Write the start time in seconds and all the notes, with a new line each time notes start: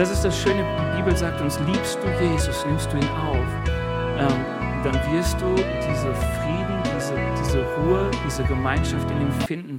Already playing: C#3 E3 G#3 B3 E4 B4 E5
0.15 G#1, kick
0.46 E4 D#5, snare, closed hi-hat
0.78 F#1 F#4
1.10 E1 E4 C#5, kick, closed hi-hat
1.74 C#4 B4, snare, closed hi-hat
2.06 G#1 B3
2.38 B4 C#5, kick, closed hi-hat
2.70 G#1
3.02 E4, snare, closed hi-hat
3.33 G#1 F#4, kick
3.66 A1 B2 A3 E4 B4, kick, closed hi-hat
4.29 C#4, snare, closed hi-hat
4.62 B1 B3
4.93 B4 E5, kick, closed hi-hat
5.25 B1, kick
5.57 E4 D#5, snare, closed hi-hat
5.89 G#1 F#4
6.08 C#5
6.21 A1 E4 E5, kick, closed hi-hat
6.85 C#4 C#5, snare, closed hi-hat, tambourine
6.94 B4
7.00 C#5
7.17 B1 B3
7.49 B4, kick, closed hi-hat
7.81 B1
8.13 E4, snare, closed hi-hat, tambourine
8.45 F#1 F#4, kick
8.75 E1 E2 B2 C#3 E3 G#3 E4, kick, closed hi-hat
8.79 G#3 C#4 E4
9.40 C#4, snare, closed hi-hat, tambourine